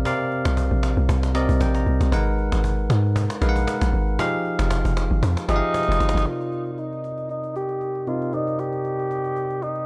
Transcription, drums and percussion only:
0.05 cajon bass
0.20 cajon slap
0.31 cajon slap
0.45 cajon slap
0.57 cajon bass
0.72 cajon slap
0.83 cajon slap
0.97 cajon slap
1.09 cajon bass
1.23 cajon slap
1.35 cajon slap
1.49 cajon bass
1.60 cajon bass, cajon slap
1.75 cajon slap
1.87 cajon slap
2.01 cajon slap
2.12 cajon bass
2.27 cajon slap
2.38 cajon slap
2.52 cajon slap
2.64 cajon bass
2.79 cajon slap
2.90 cajon slap
3.04 cajon slap
3.16 cajon bass
3.30 cajon slap
3.42 cajon slap
3.56 cajon bass
3.67 cajon bass, cajon slap
3.81 cajon slap
3.93 cajon slap
4.08 cajon slap
4.19 cajon bass
4.34 cajon slap
4.45 cajon slap
4.59 cajon slap
4.71 cajon bass, cajon slap
4.85 cajon bass
4.97 cajon slap
5.11 cajon slap
5.23 cajon bass
5.37 cajon slap
5.49 cajon slap
5.62 cajon slap
5.74 cajon bass, cajon slap
5.83 cajon slap
5.88 cajon slap
5.92 cajon slap
6.00 cajon slap
6.09 cajon slap
6.15 cajon slap
6.17 cajon slap
6.26 cajon slap
6.41 cajon slap
6.52 cajon slap
6.66 cajon slap
6.78 cajon slap
6.93 cajon slap
7.04 cajon slap
7.18 cajon slap
7.29 cajon slap
7.44 cajon slap
7.56 cajon slap
7.69 cajon slap
7.81 cajon slap
7.95 cajon slap
8.07 cajon slap
8.22 cajon slap
8.33 cajon slap
8.47 cajon slap
8.59 cajon slap
8.73 cajon slap
8.85 cajon slap
9.00 cajon slap
9.11 cajon slap
9.24 cajon slap
9.36 cajon slap
9.50 cajon slap
9.62 cajon slap
9.76 cajon slap

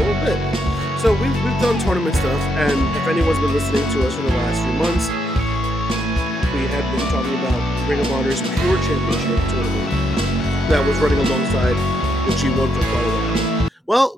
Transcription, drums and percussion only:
0.26 closed hi-hat
0.53 snare, closed hi-hat
0.67 kick
0.81 closed hi-hat
1.07 kick, closed hi-hat
1.34 closed hi-hat
1.61 snare, closed hi-hat
1.87 kick, closed hi-hat
2.14 kick, closed hi-hat
2.40 closed hi-hat
2.67 snare, closed hi-hat
2.81 kick
2.94 closed hi-hat
3.21 kick, closed hi-hat
3.48 closed hi-hat
3.74 snare, closed hi-hat
4.01 kick, snare, closed hi-hat
4.29 kick, closed hi-hat
4.55 closed hi-hat
4.83 snare, closed hi-hat
4.96 kick
5.09 closed hi-hat
5.36 kick, closed hi-hat
5.63 closed hi-hat
5.90 snare, closed hi-hat
6.16 kick, snare, closed hi-hat
6.43 kick, closed hi-hat
6.71 closed hi-hat
6.97 snare, closed hi-hat
7.10 kick
7.24 closed hi-hat
7.50 kick, closed hi-hat
7.77 closed hi-hat
8.03 snare, closed hi-hat
8.30 snare
8.44 snare
8.57 kick, crash
8.71 kick
8.84 open hi-hat
9.11 snare, open hi-hat
9.37 kick, open hi-hat
9.63 open hi-hat
9.90 open hi-hat
10.17 snare, open hi-hat
10.43 open hi-hat
10.70 kick, open hi-hat
10.97 open hi-hat
11.10 kick
11.24 snare, open hi-hat
11.38 snare
11.51 open hi-hat
11.64 kick
11.77 open hi-hat
12.03 open hi-hat
12.29 snare, open hi-hat
12.56 open hi-hat
12.82 kick, crash
12.95 kick
13.08 open hi-hat
13.35 snare, open hi-hat
13.60 kick, open hi-hat

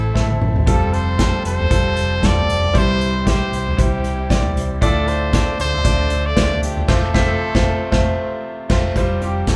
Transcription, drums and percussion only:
0.16 kick, snare
0.30 high tom
0.42 mid tom
0.56 floor tom
0.67 kick, closed hi-hat
0.93 closed hi-hat
1.19 kick, snare, closed hi-hat
1.45 closed hi-hat
1.60 floor tom
1.71 kick, closed hi-hat
1.96 closed hi-hat
2.23 kick, snare, closed hi-hat
2.38 floor tom
2.50 closed hi-hat
2.64 floor tom
2.75 kick, closed hi-hat
3.01 closed hi-hat
3.27 kick, snare, closed hi-hat
3.53 closed hi-hat
3.68 floor tom
3.79 kick, closed hi-hat
4.04 closed hi-hat
4.30 kick, snare, closed hi-hat
4.45 floor tom
4.57 closed hi-hat
4.82 kick, closed hi-hat
5.08 closed hi-hat
5.33 kick, snare, closed hi-hat
5.60 closed hi-hat
5.74 floor tom
5.85 kick, closed hi-hat
6.10 closed hi-hat
6.37 kick, snare, closed hi-hat
6.51 floor tom
6.63 closed hi-hat
6.77 floor tom
6.88 kick, snare, crash
7.14 kick, snare
7.55 kick, snare
7.92 kick, snare
8.70 kick, snare, crash
8.96 kick, closed hi-hat
9.22 closed hi-hat
9.47 kick, snare, closed hi-hat

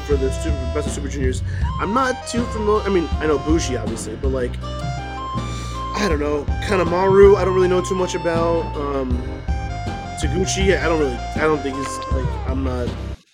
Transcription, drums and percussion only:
0.11 kick, ride
0.48 kick, ride
0.86 snare, ride
1.23 kick, ride
1.61 kick, ride
2.00 ride
2.37 snare, ride
2.57 snare
2.75 ride
3.12 kick, ride
3.49 kick, ride
3.86 snare, ride
4.23 kick, ride
4.61 ride
4.99 ride
5.37 snare, ride
5.56 snare
5.74 ride
6.11 kick, ride
6.48 kick, ride
6.86 snare, ride
7.23 kick, ride
7.61 ride
7.98 ride
8.35 snare, ride
8.56 snare
8.73 ride
9.11 kick, ride
9.48 kick, ride
9.86 snare, ride
10.23 kick, ride
10.61 kick, ride
10.97 ride
11.35 snare, ride
11.56 snare
11.74 ride
12.11 kick, ride
12.48 kick, ride
12.86 snare, ride

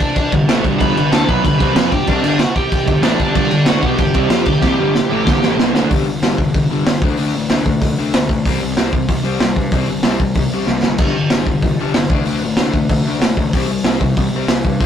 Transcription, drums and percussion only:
0.00 kick, crash
0.16 kick, crash
0.32 kick, crash
0.49 snare, crash
0.64 kick, crash
0.80 kick, crash
0.97 crash
1.13 snare, crash
1.29 kick, crash
1.45 kick, crash
1.60 kick, crash
1.76 snare, crash
1.92 kick, crash
2.07 kick, crash
2.24 crash
2.39 snare, crash
2.56 kick, crash
2.72 kick, crash
2.87 kick, crash
3.03 snare, crash
3.20 kick, crash
3.35 kick, crash
3.51 crash
3.66 snare, crash
3.83 kick, crash
3.98 kick, crash
4.14 kick, crash
4.30 snare, crash
4.46 kick, crash
4.62 kick, snare
4.95 snare
5.27 kick, snare
5.43 snare
5.59 snare
5.75 snare
5.91 kick, open hi-hat
6.23 snare, open hi-hat
6.38 kick
6.54 kick, open hi-hat
6.87 snare, open hi-hat
7.02 kick
7.17 open hi-hat
7.50 snare, open hi-hat
7.66 kick
7.82 kick, open hi-hat
8.14 snare, open hi-hat
8.29 kick
8.45 kick, open hi-hat
8.77 snare, open hi-hat
8.93 kick
9.09 kick, open hi-hat
9.40 snare, open hi-hat
9.56 kick
9.72 kick, open hi-hat
10.03 snare, open hi-hat
10.20 kick
10.35 kick, open hi-hat
10.67 snare
10.83 snare
10.98 kick, crash
11.30 snare, open hi-hat
11.47 kick
11.62 kick, open hi-hat
11.94 snare, open hi-hat
12.10 kick
12.25 open hi-hat
12.57 snare, open hi-hat
12.74 kick
12.89 kick, open hi-hat
13.22 snare, open hi-hat
13.37 kick
13.53 kick, open hi-hat
13.84 snare, open hi-hat
14.01 kick
14.17 kick, open hi-hat
14.48 snare, open hi-hat
14.65 kick
14.81 kick, open hi-hat

